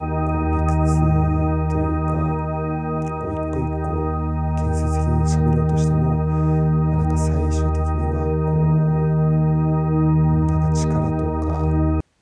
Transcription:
Already playing: D#2 D#3 D#4 A#4 F5 F#5
3.25 D#2 D#3

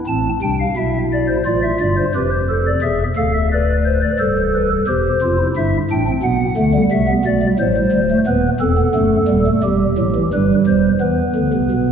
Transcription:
0.07 A1 A2 C4 A5
0.42 C2 C3 D4 G5
0.59 F5
0.77 B1 B2 E4 E5
1.12 D5
1.28 C5
1.46 A1 A2 F4 D5
1.63 E5
1.80 G1 G2 D5
1.96 C5
2.15 F1 F2 G4 B4
2.31 C5
2.49 A4
2.66 D5
2.82 E1 E2 G#4 E5
3.16 D1 D2 A4 F5
3.34 E5
3.52 B4 D5
3.85 C5
4.02 D5
4.19 C1 C2 A4 C5
4.54 B4
4.72 A4
4.87 E1 E2 G4 C5
5.21 F1 F2 F4
5.39 E4
5.56 G1 G2 E4 E5
5.91 A1 A2 D4 G5
6.07 C4
6.23 B1 B2 B3 F#5
6.57 D2 D3 A3
6.74 G3
6.91 C2 C3 A3 E5
7.08 B3
7.25 B1 B2 A3 D5
7.42 G3
7.59 A1 A2 F#3 C5
7.77 G3
7.92 D1 D2
8.10 A3
8.27 D#1 D#2 B3 B4
8.60 E1 E2 C4 A4
8.78 B3
8.95 F#1 F#2 A3
9.28 D#1 D#2 G3
9.46 A3
9.63 E1 E2 G3 G4
9.98 A1 A2 F#3
10.15 E3
10.33 G1 G2 G3 B4
10.67 E1 E2 C5
11.01 E2 E3 B3 B4
11.35 D2 D3
11.53 C2 C3
11.71 B1 B2

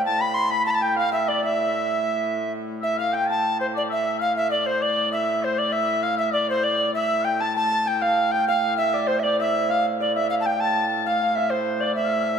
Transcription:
Already playing: C5 D5 F5 G5
0.05 A2 A5
0.20 B5
0.34 C6
0.50 B5
0.66 A5
0.70 A5 B5
0.75 A5
0.81 G5
0.96 F5
1.12 E5
1.27 D5
1.43 E5
2.81 E5
2.97 F5
3.12 G5
3.27 A5
3.58 C5
3.74 A2 D5
3.90 E5
4.05 E5
4.19 F5
4.37 E5
4.50 D5
4.66 C5
4.81 D5
5.12 E5
5.42 C5
5.58 D5
5.72 E5
6.03 F5
6.18 E5
6.33 D5
6.50 C5
6.64 D5
6.94 E5
7.25 G5
7.40 A2 A5
7.56 A5
7.72 A5
7.86 G5
8.01 F5
8.32 G5
8.48 F5
8.78 E5
8.93 D5
9.07 C5
9.19 D5 E5
9.24 D5
9.40 E5
9.55 E5
9.69 F5
10.00 D5
10.15 E5
10.30 F5
10.41 A5
10.45 G5
10.60 A5
11.06 A2 F5
11.21 F5
11.35 E5
11.50 C5
11.81 D5
11.95 E5
12.05 F5
12.13 E5
12.21 F5
12.29 E5

